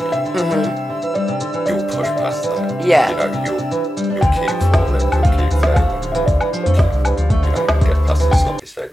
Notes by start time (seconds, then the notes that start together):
Already playing: D4 G4 C5 F5 E6
0.00 E3
0.12 C3 E5, shaker
0.25 D3, shaker
0.38 E3, shaker
0.51 G3, shaker
0.64 C3, shaker
0.76 shaker
0.89 D3
1.02 E3, shaker
1.14 G3 D5, shaker
1.28 C3, shaker
1.40 D3, shaker
1.53 E3, shaker
1.66 G3 D5, shaker
1.79 shaker
1.91 C3, shaker
1.97 E5
2.03 D3 E5, shaker
2.16 C3 D5, shaker
2.30 D3, shaker
2.43 E3, shaker
2.56 G3, shaker
2.69 C3, shaker
2.82 shaker
2.95 D3
3.08 E3, shaker
3.20 G3, shaker
3.33 C3, shaker
3.46 D4, shaker
3.58 C3, shaker
3.71 E3, shaker
3.84 shaker
3.97 G3, shaker
4.10 D4
4.21 D2 D3 G5, kick, open hi-hat, shaker
4.36 E3, shaker
4.48 F3, low woodblock, shaker
4.61 F2 A3, open hi-hat, shaker
4.74 D3, kick, snare, open hi-hat, shaker
4.87 C2, shaker
5.00 E3, shaker
5.12 D2 F3, open hi-hat, low woodblock, shaker
5.17 F5
5.23 A3 F5, kick, open hi-hat, shaker
5.38 D3, shaker
5.51 D2 E3, shaker
5.63 F3, snare, shaker
5.74 A3 F5, kick, open hi-hat, low woodblock, shaker
5.89 D1, shaker
6.02 D3, shaker
6.12 E3 E5, open hi-hat, shaker
6.25 D2 D3 D5, kick, open hi-hat, shaker
6.40 E3, low woodblock, shaker
6.53 F3, shaker
6.63 F2 A3 C5, open hi-hat, shaker
6.77 D3 D5, kick, snare, open hi-hat, shaker
6.92 C2, shaker
7.05 E3, low woodblock, shaker
7.17 D2 F3, open hi-hat, shaker
7.30 A3, kick, open hi-hat, shaker
7.43 D3, shaker
7.56 E3, shaker
7.68 D2 F3, snare, low woodblock, shaker
7.81 A3, kick, open hi-hat, shaker
7.95 shaker
8.07 D3, shaker
8.20 E3, open hi-hat, shaker
8.31 D2 C3 G5, kick, open hi-hat, low woodblock, shaker
8.46 D3, shaker